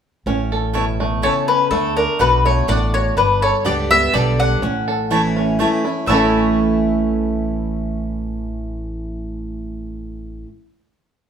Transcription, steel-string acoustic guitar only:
0, 0, Header, 1, 2, 480
1, 0, Start_track
1, 0, Tempo, 483481
1, 262, Time_signature, 3, 2, 24, 8
1, 11216, End_track
2, 0, Start_track
2, 0, Title_t, "Steel-string acoustic guitar"
2, 0, Program_c, 0, 25
2, 267, Note_on_c, 0, 45, 87
2, 746, Note_on_c, 0, 47, 87
2, 1178, Note_off_c, 0, 45, 0
2, 1201, Note_off_c, 0, 47, 0
2, 1225, Note_on_c, 0, 49, 87
2, 1681, Note_off_c, 0, 49, 0
2, 1700, Note_on_c, 0, 50, 85
2, 2182, Note_on_c, 0, 47, 81
2, 2617, Note_off_c, 0, 50, 0
2, 2640, Note_off_c, 0, 47, 0
2, 2663, Note_on_c, 0, 45, 90
2, 3122, Note_off_c, 0, 45, 0
2, 3144, Note_on_c, 0, 43, 85
2, 3624, Note_on_c, 0, 50, 84
2, 3634, Note_on_c, 0, 55, 93
2, 3638, Note_on_c, 0, 59, 100
2, 3644, Note_on_c, 0, 67, 101
2, 3866, Note_off_c, 0, 50, 0
2, 3867, Note_off_c, 0, 67, 0
2, 3870, Note_off_c, 0, 55, 0
2, 3873, Note_off_c, 0, 59, 0
2, 3879, Note_on_c, 0, 67, 61
2, 3898, Note_on_c, 0, 59, 47
2, 4061, Note_off_c, 0, 43, 0
2, 4099, Note_off_c, 0, 67, 0
2, 4108, Note_on_c, 0, 50, 94
2, 4109, Note_off_c, 0, 59, 0
2, 4116, Note_on_c, 0, 55, 96
2, 4121, Note_on_c, 0, 59, 87
2, 4128, Note_on_c, 0, 67, 87
2, 4566, Note_off_c, 0, 50, 0
2, 4570, Note_off_c, 0, 55, 0
2, 4572, Note_off_c, 0, 59, 0
2, 4576, Note_off_c, 0, 67, 0
2, 4595, Note_on_c, 0, 45, 88
2, 5070, Note_on_c, 0, 52, 81
2, 5075, Note_on_c, 0, 57, 81
2, 5083, Note_on_c, 0, 61, 91
2, 5088, Note_on_c, 0, 64, 94
2, 5508, Note_off_c, 0, 45, 0
2, 5527, Note_off_c, 0, 52, 0
2, 5530, Note_off_c, 0, 57, 0
2, 5534, Note_off_c, 0, 61, 0
2, 5537, Note_off_c, 0, 64, 0
2, 5555, Note_on_c, 0, 52, 82
2, 5561, Note_on_c, 0, 57, 87
2, 5568, Note_on_c, 0, 61, 95
2, 5576, Note_on_c, 0, 64, 94
2, 5790, Note_off_c, 0, 64, 0
2, 5793, Note_off_c, 0, 52, 0
2, 5796, Note_off_c, 0, 57, 0
2, 5799, Note_off_c, 0, 61, 0
2, 5802, Note_on_c, 0, 64, 56
2, 5822, Note_on_c, 0, 61, 45
2, 6022, Note_off_c, 0, 64, 0
2, 6030, Note_on_c, 0, 45, 75
2, 6032, Note_off_c, 0, 61, 0
2, 6040, Note_on_c, 0, 52, 80
2, 6048, Note_on_c, 0, 57, 85
2, 6055, Note_on_c, 0, 61, 85
2, 6061, Note_on_c, 0, 64, 80
2, 10396, Note_off_c, 0, 45, 0
2, 10401, Note_off_c, 0, 52, 0
2, 10405, Note_off_c, 0, 57, 0
2, 10408, Note_off_c, 0, 61, 0
2, 10411, Note_off_c, 0, 64, 0
2, 11216, End_track
0, 0, End_of_file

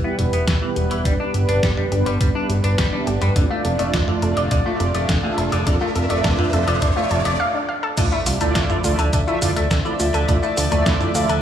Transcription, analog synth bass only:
0, 0, Header, 1, 2, 480
1, 0, Start_track
1, 0, Tempo, 576923
1, 876, Time_signature, 4, 2, 24, 8
1, 9493, End_track
2, 0, Start_track
2, 0, Title_t, "Analog synth bass"
2, 0, Program_c, 0, 38
2, 155, Note_on_c, 0, 28, 90
2, 250, Note_off_c, 0, 28, 0
2, 276, Note_on_c, 0, 28, 82
2, 370, Note_off_c, 0, 28, 0
2, 396, Note_on_c, 0, 28, 99
2, 491, Note_off_c, 0, 28, 0
2, 636, Note_on_c, 0, 28, 96
2, 731, Note_off_c, 0, 28, 0
2, 757, Note_on_c, 0, 28, 77
2, 851, Note_off_c, 0, 28, 0
2, 876, Note_on_c, 0, 31, 93
2, 971, Note_off_c, 0, 31, 0
2, 1117, Note_on_c, 0, 31, 91
2, 1211, Note_off_c, 0, 31, 0
2, 1237, Note_on_c, 0, 31, 84
2, 1331, Note_off_c, 0, 31, 0
2, 1355, Note_on_c, 0, 31, 97
2, 1450, Note_off_c, 0, 31, 0
2, 1598, Note_on_c, 0, 31, 97
2, 1692, Note_off_c, 0, 31, 0
2, 1718, Note_on_c, 0, 31, 80
2, 1812, Note_off_c, 0, 31, 0
2, 1835, Note_on_c, 0, 31, 93
2, 1930, Note_off_c, 0, 31, 0
2, 2077, Note_on_c, 0, 31, 83
2, 2171, Note_off_c, 0, 31, 0
2, 2199, Note_on_c, 0, 31, 82
2, 2292, Note_off_c, 0, 31, 0
2, 2316, Note_on_c, 0, 31, 100
2, 2410, Note_off_c, 0, 31, 0
2, 2557, Note_on_c, 0, 31, 99
2, 2651, Note_off_c, 0, 31, 0
2, 2679, Note_on_c, 0, 31, 84
2, 2772, Note_off_c, 0, 31, 0
2, 2796, Note_on_c, 0, 29, 95
2, 2891, Note_off_c, 0, 29, 0
2, 3036, Note_on_c, 0, 29, 92
2, 3131, Note_off_c, 0, 29, 0
2, 3156, Note_on_c, 0, 29, 81
2, 3251, Note_off_c, 0, 29, 0
2, 3275, Note_on_c, 0, 29, 102
2, 3370, Note_off_c, 0, 29, 0
2, 3517, Note_on_c, 0, 29, 100
2, 3611, Note_off_c, 0, 29, 0
2, 3636, Note_on_c, 0, 29, 81
2, 3730, Note_off_c, 0, 29, 0
2, 3755, Note_on_c, 0, 29, 99
2, 3850, Note_off_c, 0, 29, 0
2, 3995, Note_on_c, 0, 29, 85
2, 4090, Note_off_c, 0, 29, 0
2, 4114, Note_on_c, 0, 29, 87
2, 4210, Note_off_c, 0, 29, 0
2, 4235, Note_on_c, 0, 29, 98
2, 4330, Note_off_c, 0, 29, 0
2, 4475, Note_on_c, 0, 29, 98
2, 4570, Note_off_c, 0, 29, 0
2, 4598, Note_on_c, 0, 29, 82
2, 4691, Note_off_c, 0, 29, 0
2, 4715, Note_on_c, 0, 29, 92
2, 4810, Note_off_c, 0, 29, 0
2, 4957, Note_on_c, 0, 29, 96
2, 5051, Note_off_c, 0, 29, 0
2, 5077, Note_on_c, 0, 29, 82
2, 5171, Note_off_c, 0, 29, 0
2, 5195, Note_on_c, 0, 29, 104
2, 5290, Note_off_c, 0, 29, 0
2, 5436, Note_on_c, 0, 29, 97
2, 5530, Note_off_c, 0, 29, 0
2, 5556, Note_on_c, 0, 29, 80
2, 5651, Note_off_c, 0, 29, 0
2, 5675, Note_on_c, 0, 29, 97
2, 5770, Note_off_c, 0, 29, 0
2, 5916, Note_on_c, 0, 29, 83
2, 6011, Note_off_c, 0, 29, 0
2, 6037, Note_on_c, 0, 29, 86
2, 6131, Note_off_c, 0, 29, 0
2, 6636, Note_on_c, 0, 38, 91
2, 6730, Note_off_c, 0, 38, 0
2, 6877, Note_on_c, 0, 36, 97
2, 6971, Note_off_c, 0, 36, 0
2, 6997, Note_on_c, 0, 38, 78
2, 7091, Note_off_c, 0, 38, 0
2, 7116, Note_on_c, 0, 38, 105
2, 7211, Note_off_c, 0, 38, 0
2, 7358, Note_on_c, 0, 38, 99
2, 7452, Note_off_c, 0, 38, 0
2, 7478, Note_on_c, 0, 38, 82
2, 7571, Note_off_c, 0, 38, 0
2, 7596, Note_on_c, 0, 38, 97
2, 7691, Note_off_c, 0, 38, 0
2, 7837, Note_on_c, 0, 38, 84
2, 7931, Note_off_c, 0, 38, 0
2, 7958, Note_on_c, 0, 38, 79
2, 8052, Note_off_c, 0, 38, 0
2, 8077, Note_on_c, 0, 38, 99
2, 8171, Note_off_c, 0, 38, 0
2, 8319, Note_on_c, 0, 38, 95
2, 8412, Note_off_c, 0, 38, 0
2, 8440, Note_on_c, 0, 38, 82
2, 8533, Note_off_c, 0, 38, 0
2, 8557, Note_on_c, 0, 38, 97
2, 8651, Note_off_c, 0, 38, 0
2, 8799, Note_on_c, 0, 38, 94
2, 8892, Note_off_c, 0, 38, 0
2, 8918, Note_on_c, 0, 38, 83
2, 9012, Note_off_c, 0, 38, 0
2, 9036, Note_on_c, 0, 38, 105
2, 9131, Note_off_c, 0, 38, 0
2, 9278, Note_on_c, 0, 38, 98
2, 9371, Note_off_c, 0, 38, 0
2, 9398, Note_on_c, 0, 38, 77
2, 9492, Note_off_c, 0, 38, 0
2, 9493, End_track
0, 0, End_of_file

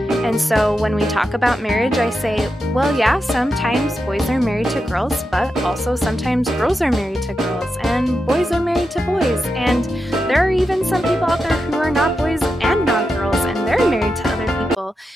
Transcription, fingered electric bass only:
0, 0, Header, 1, 2, 480
1, 0, Start_track
1, 0, Tempo, 456274
1, 587, Time_signature, 4, 2, 24, 8
1, 15516, End_track
2, 0, Start_track
2, 0, Title_t, "Fingered electric bass"
2, 0, Program_c, 0, 33
2, 108, Note_on_c, 0, 34, 82
2, 285, Note_off_c, 0, 34, 0
2, 346, Note_on_c, 0, 51, 94
2, 523, Note_off_c, 0, 51, 0
2, 584, Note_on_c, 0, 32, 106
2, 762, Note_off_c, 0, 32, 0
2, 824, Note_on_c, 0, 39, 98
2, 1178, Note_off_c, 0, 39, 0
2, 1303, Note_on_c, 0, 44, 86
2, 1657, Note_off_c, 0, 44, 0
2, 1779, Note_on_c, 0, 43, 75
2, 1957, Note_off_c, 0, 43, 0
2, 2017, Note_on_c, 0, 41, 86
2, 2196, Note_off_c, 0, 41, 0
2, 2257, Note_on_c, 0, 31, 88
2, 2435, Note_off_c, 0, 31, 0
2, 2499, Note_on_c, 0, 32, 113
2, 2677, Note_off_c, 0, 32, 0
2, 2738, Note_on_c, 0, 39, 95
2, 3092, Note_off_c, 0, 39, 0
2, 3220, Note_on_c, 0, 36, 80
2, 3573, Note_off_c, 0, 36, 0
2, 3692, Note_on_c, 0, 34, 88
2, 3871, Note_off_c, 0, 34, 0
2, 3937, Note_on_c, 0, 32, 91
2, 4113, Note_off_c, 0, 32, 0
2, 4179, Note_on_c, 0, 38, 75
2, 4354, Note_off_c, 0, 38, 0
2, 4414, Note_on_c, 0, 39, 96
2, 4591, Note_off_c, 0, 39, 0
2, 4655, Note_on_c, 0, 34, 91
2, 5008, Note_off_c, 0, 34, 0
2, 5131, Note_on_c, 0, 39, 76
2, 5485, Note_off_c, 0, 39, 0
2, 5607, Note_on_c, 0, 38, 86
2, 5785, Note_off_c, 0, 38, 0
2, 5849, Note_on_c, 0, 36, 88
2, 6026, Note_off_c, 0, 36, 0
2, 6088, Note_on_c, 0, 38, 89
2, 6266, Note_off_c, 0, 38, 0
2, 6328, Note_on_c, 0, 39, 106
2, 6506, Note_off_c, 0, 39, 0
2, 6564, Note_on_c, 0, 34, 103
2, 6743, Note_off_c, 0, 34, 0
2, 6807, Note_on_c, 0, 39, 91
2, 6985, Note_off_c, 0, 39, 0
2, 7044, Note_on_c, 0, 38, 90
2, 7400, Note_off_c, 0, 38, 0
2, 7519, Note_on_c, 0, 36, 89
2, 7700, Note_off_c, 0, 36, 0
2, 7769, Note_on_c, 0, 34, 81
2, 7946, Note_off_c, 0, 34, 0
2, 8009, Note_on_c, 0, 31, 80
2, 8186, Note_off_c, 0, 31, 0
2, 8247, Note_on_c, 0, 32, 112
2, 8425, Note_off_c, 0, 32, 0
2, 8485, Note_on_c, 0, 39, 95
2, 8841, Note_off_c, 0, 39, 0
2, 8968, Note_on_c, 0, 44, 77
2, 9324, Note_off_c, 0, 44, 0
2, 9445, Note_on_c, 0, 41, 89
2, 9624, Note_off_c, 0, 41, 0
2, 9690, Note_on_c, 0, 39, 99
2, 9868, Note_off_c, 0, 39, 0
2, 9928, Note_on_c, 0, 35, 90
2, 10107, Note_off_c, 0, 35, 0
2, 10170, Note_on_c, 0, 36, 107
2, 10348, Note_off_c, 0, 36, 0
2, 10412, Note_on_c, 0, 31, 98
2, 10767, Note_off_c, 0, 31, 0
2, 10892, Note_on_c, 0, 36, 80
2, 11248, Note_off_c, 0, 36, 0
2, 11374, Note_on_c, 0, 34, 81
2, 11551, Note_off_c, 0, 34, 0
2, 11614, Note_on_c, 0, 33, 98
2, 11792, Note_off_c, 0, 33, 0
2, 11858, Note_on_c, 0, 28, 92
2, 12034, Note_off_c, 0, 28, 0
2, 12099, Note_on_c, 0, 29, 98
2, 12275, Note_off_c, 0, 29, 0
2, 12458, Note_on_c, 0, 29, 111
2, 12724, Note_off_c, 0, 29, 0
2, 12819, Note_on_c, 0, 28, 84
2, 12996, Note_off_c, 0, 28, 0
2, 13057, Note_on_c, 0, 29, 116
2, 13235, Note_off_c, 0, 29, 0
2, 13294, Note_on_c, 0, 29, 104
2, 13562, Note_off_c, 0, 29, 0
2, 13778, Note_on_c, 0, 28, 95
2, 13867, Note_off_c, 0, 28, 0
2, 13902, Note_on_c, 0, 28, 97
2, 13990, Note_off_c, 0, 28, 0
2, 14021, Note_on_c, 0, 29, 108
2, 14198, Note_off_c, 0, 29, 0
2, 14380, Note_on_c, 0, 29, 113
2, 14647, Note_off_c, 0, 29, 0
2, 14744, Note_on_c, 0, 28, 95
2, 14921, Note_off_c, 0, 28, 0
2, 14988, Note_on_c, 0, 29, 107
2, 15164, Note_off_c, 0, 29, 0
2, 15224, Note_on_c, 0, 29, 83
2, 15490, Note_off_c, 0, 29, 0
2, 15516, End_track
0, 0, End_of_file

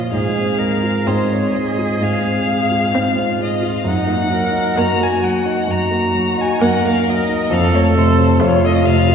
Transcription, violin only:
0, 0, Header, 1, 2, 480
1, 0, Start_track
1, 0, Tempo, 946372
1, 55, Time_signature, 4, 2, 24, 8
1, 1496, Tempo, 916031
1, 3416, Tempo, 896861
1, 4771, End_track
2, 0, Start_track
2, 0, Title_t, "Violin"
2, 0, Program_c, 0, 40
2, 0, Note_on_c, 0, 75, 53
2, 62, Note_off_c, 0, 75, 0
2, 66, Note_on_c, 0, 77, 69
2, 543, Note_on_c, 0, 72, 58
2, 550, Note_off_c, 0, 77, 0
2, 672, Note_on_c, 0, 73, 56
2, 680, Note_off_c, 0, 72, 0
2, 786, Note_on_c, 0, 75, 59
2, 793, Note_off_c, 0, 73, 0
2, 1025, Note_on_c, 0, 77, 78
2, 1033, Note_off_c, 0, 75, 0
2, 1740, Note_off_c, 0, 77, 0
2, 1748, Note_on_c, 0, 75, 62
2, 1863, Note_on_c, 0, 77, 55
2, 1871, Note_off_c, 0, 75, 0
2, 1983, Note_on_c, 0, 78, 70
2, 1991, Note_off_c, 0, 77, 0
2, 2456, Note_on_c, 0, 82, 85
2, 2464, Note_off_c, 0, 78, 0
2, 2586, Note_on_c, 0, 80, 74
2, 2594, Note_off_c, 0, 82, 0
2, 2697, Note_on_c, 0, 78, 71
2, 2704, Note_off_c, 0, 80, 0
2, 2939, Note_on_c, 0, 82, 74
2, 2947, Note_off_c, 0, 78, 0
2, 3310, Note_on_c, 0, 80, 69
2, 3318, Note_off_c, 0, 82, 0
2, 3418, Note_on_c, 0, 78, 76
2, 3426, Note_off_c, 0, 80, 0
2, 3539, Note_off_c, 0, 78, 0
2, 3554, Note_on_c, 0, 77, 76
2, 3673, Note_on_c, 0, 75, 71
2, 3681, Note_off_c, 0, 77, 0
2, 3905, Note_on_c, 0, 77, 83
2, 3913, Note_off_c, 0, 75, 0
2, 4028, Note_on_c, 0, 73, 69
2, 4036, Note_off_c, 0, 77, 0
2, 4145, Note_on_c, 0, 72, 64
2, 4153, Note_off_c, 0, 73, 0
2, 4377, Note_off_c, 0, 72, 0
2, 4382, Note_on_c, 0, 73, 84
2, 4508, Note_on_c, 0, 75, 76
2, 4516, Note_off_c, 0, 73, 0
2, 4618, Note_on_c, 0, 77, 90
2, 4626, Note_off_c, 0, 75, 0
2, 4771, Note_off_c, 0, 77, 0
2, 4771, End_track
0, 0, End_of_file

